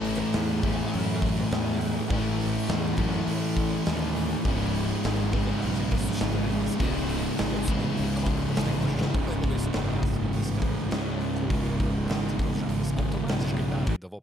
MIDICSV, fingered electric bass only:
0, 0, Header, 1, 2, 480
1, 0, Start_track
1, 0, Key_signature, 4, "minor"
1, 0, Tempo, 588813
1, 1716, Time_signature, 4, 2, 24, 8
1, 11382, End_track
2, 0, Start_track
2, 0, Title_t, "Fingered electric bass"
2, 0, Program_c, 0, 33
2, 0, Note_on_c, 0, 33, 97
2, 176, Note_off_c, 0, 33, 0
2, 279, Note_on_c, 0, 40, 96
2, 658, Note_off_c, 0, 40, 0
2, 768, Note_on_c, 0, 42, 93
2, 1144, Note_off_c, 0, 42, 0
2, 1234, Note_on_c, 0, 40, 96
2, 1615, Note_off_c, 0, 40, 0
2, 1713, Note_on_c, 0, 33, 101
2, 2094, Note_off_c, 0, 33, 0
2, 2188, Note_on_c, 0, 40, 97
2, 2381, Note_off_c, 0, 40, 0
2, 2431, Note_on_c, 0, 42, 88
2, 2622, Note_off_c, 0, 42, 0
2, 2668, Note_on_c, 0, 45, 89
2, 3051, Note_off_c, 0, 45, 0
2, 3152, Note_on_c, 0, 39, 94
2, 3532, Note_off_c, 0, 39, 0
2, 3629, Note_on_c, 0, 25, 94
2, 4010, Note_off_c, 0, 25, 0
2, 4112, Note_on_c, 0, 32, 96
2, 4491, Note_off_c, 0, 32, 0
2, 4593, Note_on_c, 0, 35, 88
2, 4971, Note_off_c, 0, 35, 0
2, 5065, Note_on_c, 0, 32, 91
2, 5446, Note_off_c, 0, 32, 0
2, 5546, Note_on_c, 0, 25, 96
2, 5926, Note_off_c, 0, 25, 0
2, 6031, Note_on_c, 0, 32, 87
2, 6219, Note_off_c, 0, 32, 0
2, 6262, Note_on_c, 0, 33, 87
2, 6453, Note_off_c, 0, 33, 0
2, 6515, Note_on_c, 0, 37, 93
2, 6890, Note_off_c, 0, 37, 0
2, 6988, Note_on_c, 0, 33, 94
2, 7366, Note_off_c, 0, 33, 0
2, 7454, Note_on_c, 0, 25, 96
2, 7906, Note_off_c, 0, 25, 0
2, 7941, Note_on_c, 0, 30, 81
2, 8389, Note_off_c, 0, 30, 0
2, 8422, Note_on_c, 0, 33, 88
2, 8870, Note_off_c, 0, 33, 0
2, 8901, Note_on_c, 0, 37, 99
2, 9350, Note_off_c, 0, 37, 0
2, 9377, Note_on_c, 0, 25, 94
2, 9830, Note_off_c, 0, 25, 0
2, 9859, Note_on_c, 0, 32, 90
2, 10311, Note_off_c, 0, 32, 0
2, 10336, Note_on_c, 0, 32, 95
2, 10792, Note_off_c, 0, 32, 0
2, 10818, Note_on_c, 0, 35, 98
2, 11274, Note_off_c, 0, 35, 0
2, 11309, Note_on_c, 0, 33, 86
2, 11382, Note_off_c, 0, 33, 0
2, 11382, End_track
0, 0, End_of_file